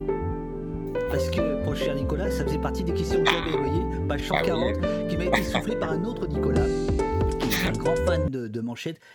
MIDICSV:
0, 0, Header, 1, 6, 480
1, 0, Start_track
1, 0, Tempo, 431655
1, 1535, Time_signature, 4, 2, 24, 8
1, 9207, End_track
2, 0, Start_track
2, 0, Title_t, "Grand piano"
2, 0, Program_c, 0, 0
2, 94, Note_on_c, 0, 69, 85
2, 1010, Note_off_c, 0, 69, 0
2, 1056, Note_on_c, 0, 71, 90
2, 1276, Note_off_c, 0, 71, 0
2, 1292, Note_on_c, 0, 72, 81
2, 1514, Note_off_c, 0, 72, 0
2, 1534, Note_on_c, 0, 74, 102
2, 1985, Note_off_c, 0, 74, 0
2, 2013, Note_on_c, 0, 72, 79
2, 2465, Note_off_c, 0, 72, 0
2, 2497, Note_on_c, 0, 71, 80
2, 2717, Note_off_c, 0, 71, 0
2, 2739, Note_on_c, 0, 69, 69
2, 3188, Note_off_c, 0, 69, 0
2, 3214, Note_on_c, 0, 67, 76
2, 3435, Note_off_c, 0, 67, 0
2, 3453, Note_on_c, 0, 67, 95
2, 3905, Note_off_c, 0, 67, 0
2, 3934, Note_on_c, 0, 69, 86
2, 4850, Note_off_c, 0, 69, 0
2, 4896, Note_on_c, 0, 71, 78
2, 5116, Note_off_c, 0, 71, 0
2, 5130, Note_on_c, 0, 72, 81
2, 5353, Note_off_c, 0, 72, 0
2, 5372, Note_on_c, 0, 74, 103
2, 5825, Note_off_c, 0, 74, 0
2, 5852, Note_on_c, 0, 72, 82
2, 6304, Note_off_c, 0, 72, 0
2, 6334, Note_on_c, 0, 71, 76
2, 6555, Note_off_c, 0, 71, 0
2, 6574, Note_on_c, 0, 69, 65
2, 7026, Note_off_c, 0, 69, 0
2, 7054, Note_on_c, 0, 67, 74
2, 7275, Note_off_c, 0, 67, 0
2, 7295, Note_on_c, 0, 67, 91
2, 7746, Note_off_c, 0, 67, 0
2, 7773, Note_on_c, 0, 69, 92
2, 8689, Note_off_c, 0, 69, 0
2, 8733, Note_on_c, 0, 71, 95
2, 8955, Note_off_c, 0, 71, 0
2, 8971, Note_on_c, 0, 72, 85
2, 9194, Note_off_c, 0, 72, 0
2, 9207, End_track
3, 0, Start_track
3, 0, Title_t, "Ambient pad"
3, 0, Program_c, 1, 92
3, 0, Note_on_c, 1, 52, 77
3, 0, Note_on_c, 1, 62, 69
3, 0, Note_on_c, 1, 67, 87
3, 1516, Note_off_c, 1, 52, 0
3, 1516, Note_off_c, 1, 62, 0
3, 1516, Note_off_c, 1, 67, 0
3, 1535, Note_on_c, 1, 53, 77
3, 1535, Note_on_c, 1, 60, 71
3, 1535, Note_on_c, 1, 69, 88
3, 3436, Note_off_c, 1, 53, 0
3, 3436, Note_off_c, 1, 60, 0
3, 3436, Note_off_c, 1, 69, 0
3, 3454, Note_on_c, 1, 52, 78
3, 3454, Note_on_c, 1, 62, 72
3, 3454, Note_on_c, 1, 67, 85
3, 5355, Note_off_c, 1, 52, 0
3, 5355, Note_off_c, 1, 62, 0
3, 5355, Note_off_c, 1, 67, 0
3, 5377, Note_on_c, 1, 50, 79
3, 5377, Note_on_c, 1, 65, 88
3, 5378, Note_on_c, 1, 57, 72
3, 7277, Note_off_c, 1, 50, 0
3, 7277, Note_off_c, 1, 57, 0
3, 7277, Note_off_c, 1, 65, 0
3, 9207, End_track
4, 0, Start_track
4, 0, Title_t, "Synth keys"
4, 0, Program_c, 2, 88
4, 0, Control_c, 2, 64, 127
4, 0, Note_on_c, 2, 52, 67
4, 0, Note_on_c, 2, 59, 58
4, 0, Note_on_c, 2, 62, 56
4, 0, Note_on_c, 2, 67, 77
4, 1471, Note_off_c, 2, 52, 0
4, 1486, Note_on_c, 2, 53, 63
4, 1488, Note_off_c, 2, 59, 0
4, 1505, Note_off_c, 2, 62, 0
4, 1520, Note_on_c, 2, 57, 63
4, 1522, Note_off_c, 2, 67, 0
4, 1549, Control_c, 2, 64, 0
4, 1554, Note_on_c, 2, 60, 55
4, 1588, Note_on_c, 2, 69, 69
4, 1751, Control_c, 2, 64, 127
4, 3392, Note_off_c, 2, 53, 0
4, 3406, Note_on_c, 2, 52, 67
4, 3409, Note_off_c, 2, 57, 0
4, 3426, Note_off_c, 2, 60, 0
4, 3439, Note_on_c, 2, 59, 59
4, 3444, Note_off_c, 2, 69, 0
4, 3471, Control_c, 2, 64, 0
4, 3473, Note_on_c, 2, 62, 64
4, 3507, Note_on_c, 2, 67, 66
4, 3661, Control_c, 2, 64, 127
4, 5312, Note_off_c, 2, 52, 0
4, 5326, Note_on_c, 2, 53, 65
4, 5328, Note_off_c, 2, 59, 0
4, 5346, Note_off_c, 2, 62, 0
4, 5360, Note_on_c, 2, 57, 59
4, 5363, Note_off_c, 2, 67, 0
4, 5391, Control_c, 2, 64, 0
4, 5394, Note_on_c, 2, 62, 62
4, 5427, Note_on_c, 2, 69, 74
4, 5589, Control_c, 2, 64, 127
4, 6996, Note_off_c, 2, 53, 0
4, 7014, Note_off_c, 2, 57, 0
4, 7030, Note_on_c, 2, 53, 47
4, 7031, Note_off_c, 2, 62, 0
4, 7047, Note_on_c, 2, 57, 45
4, 7048, Note_off_c, 2, 69, 0
4, 7065, Note_on_c, 2, 62, 48
4, 7081, Note_on_c, 2, 72, 56
4, 7246, Note_on_c, 2, 52, 68
4, 7280, Note_on_c, 2, 59, 63
4, 7283, Note_off_c, 2, 53, 0
4, 7291, Note_off_c, 2, 57, 0
4, 7300, Note_off_c, 2, 62, 0
4, 7308, Note_off_c, 2, 72, 0
4, 7309, Control_c, 2, 64, 0
4, 7313, Note_on_c, 2, 62, 62
4, 7347, Note_on_c, 2, 67, 73
4, 7534, Control_c, 2, 64, 127
4, 9152, Note_off_c, 2, 52, 0
4, 9165, Note_on_c, 2, 53, 65
4, 9169, Note_off_c, 2, 59, 0
4, 9186, Note_off_c, 2, 62, 0
4, 9203, Note_off_c, 2, 67, 0
4, 9207, Note_off_c, 2, 53, 0
4, 9207, End_track
5, 0, Start_track
5, 0, Title_t, "808-style bass"
5, 0, Program_c, 3, 38
5, 0, Note_on_c, 3, 28, 99
5, 214, Note_on_c, 3, 43, 97
5, 231, Note_off_c, 3, 28, 0
5, 329, Note_off_c, 3, 43, 0
5, 334, Note_on_c, 3, 28, 106
5, 694, Note_on_c, 3, 26, 100
5, 711, Note_off_c, 3, 28, 0
5, 808, Note_off_c, 3, 26, 0
5, 814, Note_on_c, 3, 26, 108
5, 1174, Note_on_c, 3, 40, 96
5, 1191, Note_off_c, 3, 26, 0
5, 1516, Note_off_c, 3, 40, 0
5, 1535, Note_on_c, 3, 29, 107
5, 1774, Note_on_c, 3, 45, 94
5, 1791, Note_off_c, 3, 29, 0
5, 1888, Note_off_c, 3, 45, 0
5, 1894, Note_on_c, 3, 29, 97
5, 2240, Note_off_c, 3, 29, 0
5, 2254, Note_on_c, 3, 36, 105
5, 3214, Note_on_c, 3, 41, 99
5, 3231, Note_off_c, 3, 36, 0
5, 3333, Note_on_c, 3, 36, 99
5, 3350, Note_off_c, 3, 41, 0
5, 3448, Note_off_c, 3, 36, 0
5, 3453, Note_on_c, 3, 28, 109
5, 3800, Note_off_c, 3, 28, 0
5, 3813, Note_on_c, 3, 26, 103
5, 4054, Note_on_c, 3, 43, 95
5, 4070, Note_off_c, 3, 26, 0
5, 4168, Note_off_c, 3, 43, 0
5, 4175, Note_on_c, 3, 35, 104
5, 4415, Note_on_c, 3, 43, 97
5, 4432, Note_off_c, 3, 35, 0
5, 4536, Note_on_c, 3, 35, 97
5, 4552, Note_off_c, 3, 43, 0
5, 4649, Note_off_c, 3, 35, 0
5, 4654, Note_on_c, 3, 28, 107
5, 5134, Note_on_c, 3, 40, 96
5, 5150, Note_off_c, 3, 28, 0
5, 5362, Note_off_c, 3, 40, 0
5, 5374, Note_on_c, 3, 26, 112
5, 5720, Note_off_c, 3, 26, 0
5, 5734, Note_on_c, 3, 33, 100
5, 6080, Note_off_c, 3, 33, 0
5, 6095, Note_on_c, 3, 26, 106
5, 6937, Note_on_c, 3, 38, 100
5, 6953, Note_off_c, 3, 26, 0
5, 7278, Note_off_c, 3, 38, 0
5, 7296, Note_on_c, 3, 28, 114
5, 7641, Note_off_c, 3, 28, 0
5, 7655, Note_on_c, 3, 28, 102
5, 7897, Note_on_c, 3, 43, 100
5, 7914, Note_off_c, 3, 28, 0
5, 8010, Note_off_c, 3, 43, 0
5, 8017, Note_on_c, 3, 28, 108
5, 8377, Note_on_c, 3, 26, 100
5, 8393, Note_off_c, 3, 28, 0
5, 8490, Note_off_c, 3, 26, 0
5, 8496, Note_on_c, 3, 26, 113
5, 8855, Note_on_c, 3, 40, 102
5, 8872, Note_off_c, 3, 26, 0
5, 9197, Note_off_c, 3, 40, 0
5, 9207, End_track
6, 0, Start_track
6, 0, Title_t, "Drums"
6, 7295, Note_on_c, 9, 42, 68
6, 7296, Note_on_c, 9, 36, 120
6, 7296, Note_on_c, 9, 49, 94
6, 7407, Note_off_c, 9, 36, 0
6, 7407, Note_off_c, 9, 42, 0
6, 7407, Note_off_c, 9, 49, 0
6, 7655, Note_on_c, 9, 36, 91
6, 7767, Note_off_c, 9, 36, 0
6, 7774, Note_on_c, 9, 42, 82
6, 7885, Note_off_c, 9, 42, 0
6, 8016, Note_on_c, 9, 36, 95
6, 8127, Note_off_c, 9, 36, 0
6, 8134, Note_on_c, 9, 42, 76
6, 8246, Note_off_c, 9, 42, 0
6, 8250, Note_on_c, 9, 39, 81
6, 8255, Note_on_c, 9, 38, 101
6, 8361, Note_off_c, 9, 39, 0
6, 8367, Note_off_c, 9, 38, 0
6, 8611, Note_on_c, 9, 42, 75
6, 8723, Note_off_c, 9, 42, 0
6, 8734, Note_on_c, 9, 42, 64
6, 8846, Note_off_c, 9, 42, 0
6, 8855, Note_on_c, 9, 42, 64
6, 8966, Note_off_c, 9, 42, 0
6, 8974, Note_on_c, 9, 42, 76
6, 9086, Note_off_c, 9, 42, 0
6, 9207, End_track
0, 0, End_of_file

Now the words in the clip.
Parce que, pour le cher Nicolas, ça faisait partie des questions que j'avais, vous voyez, page Ah oui. 140, qui m'a été soufflé par un autre Nicolas, qui est un grand fan de, de Manchette,